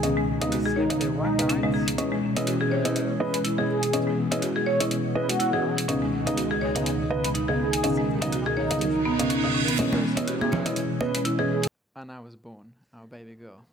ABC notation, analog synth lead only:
X:1
M:4/4
L:1/16
Q:"Swing 16ths" 1/4=123
K:C#dor
V:1 name="Analog synth lead"
G2 z4 D3 D6 z | z8 z2 B z3 G2- | G2 z4 c z3 B F3 z2 | z8 z2 B z3 G2- |
G2 z4 D3 D6 z | z8 z2 B z3 G2 |]